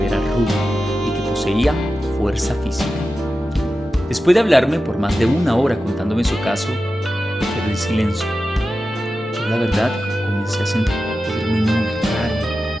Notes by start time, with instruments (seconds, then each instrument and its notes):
Already playing: upright bass F1, tonewheel organ A3 C4 D#4 G4
0.08 tine electric piano D#4 G4 A4 D#5, harmonica D#4, closed hi-hat
0.47 upright bass G1, clean electric guitar F3 A3 D#4 G4, tine electric piano D#4 G4 A4 C5, harmonica F4, snare, closed hi-hat
0.86 tine electric piano D#4 G4 A4 C5, closed hi-hat
1.24 tine electric piano D#4 G4 A4 C5, closed hi-hat
1.63 upright bass C2, clean electric guitar C3 E3 A#3 D4, tonewheel organ A#3 D4 E4 G4, tine electric piano E4 G4 A#4 D5, kick, closed hi-hat
2.02 tine electric piano E4 G4 A#4 C5, closed hi-hat
2.41 tine electric piano E4 G4 A#4 D5, snare, closed hi-hat
2.78 upright bass D2, clean electric guitar C3 E3 A#3 D4, tine electric piano E4 G4 A#4 D5, snare, closed hi-hat
3.16 tine electric piano E4 G4 A#4 D5, closed hi-hat
3.55 tine electric piano E4 G4 A#4 D5, kick, closed hi-hat
3.93 upright bass E2, tine electric piano E4 G4 A#4 E5, kick, closed hi-hat
4.32 tine electric piano E4 G4 A#4 D5, closed hi-hat
4.71 tine electric piano E4 G4 A#4 D5, closed hi-hat
5.09 upright bass F2, clean electric guitar C3 E3 A#3 D4, tine electric piano E4 G4 A#4 C5, snare, closed hi-hat
5.47 tine electric piano E4 G4 A#4 E5, closed hi-hat
5.87 tine electric piano E4 G4 A#4 D5, closed hi-hat
6.25 upright bass G2, clean electric guitar G3 B3 F4 A4, tonewheel organ B3 D4 F4 A4, tine electric piano F4 A4 B4 D5, lead electric guitar A4, kick, closed hi-hat
6.63 tine electric piano F4 A4 B4 E5, closed hi-hat
7.02 tine electric piano F4 A4 B4 D5, closed hi-hat
7.06 lead electric guitar B4
7.40 upright bass F2, clean electric guitar G3 B3 F4 A4, tine electric piano F4 A4 B4 D5, lead electric guitar A4, snare, closed hi-hat
7.79 tine electric piano F4 A4 B4 D5, closed hi-hat
8.18 tine electric piano F4 A4 B4 E5, lead electric guitar G4, closed hi-hat
8.55 upright bass A2, tine electric piano F4 A4 B4 E5, kick, closed hi-hat
8.61 lead electric guitar A4
8.95 tine electric piano F4 A4 B4 F5, closed hi-hat
9.32 tine electric piano F4 A4 B4 D5, closed hi-hat
9.37 lead electric guitar B4
9.71 upright bass G2, clean electric guitar G3 B3 F4 A4, tine electric piano F4 A4 B4 E5, snare, closed hi-hat
10.09 tine electric piano F4 A4 B4 F5, closed hi-hat
10.47 tine electric piano F4 A4 B4 D5, closed hi-hat
10.53 lead electric guitar B4
10.86 upright bass F2, clean electric guitar F3 A3 D#4 G4, tonewheel organ C4 D#4 G4 A4, tine electric piano D#4 G4 A4 C5, kick, closed hi-hat
10.91 lead electric guitar C5
11.25 tine electric piano D#4 G4 A4 C5, closed hi-hat
11.30 lead electric guitar A4
11.64 tine electric piano D#4 G4 A4 D#5, lead electric guitar C5, snare, closed hi-hat
12.01 upright bass D#2, clean electric guitar A3 D#4 G4, tine electric piano D#4 G4 A4 C5, lead electric guitar D5, snare, closed hi-hat
12.06 clean electric guitar F3
12.40 tine electric piano D#4 G4 A4 C5, lead electric guitar D#5, closed hi-hat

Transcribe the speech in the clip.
era rudo y que poseía fuerza física. Después de hablarme por más de una hora contándome su caso, quedó en silencio. Yo la verdad comencé a sentirme muy raro.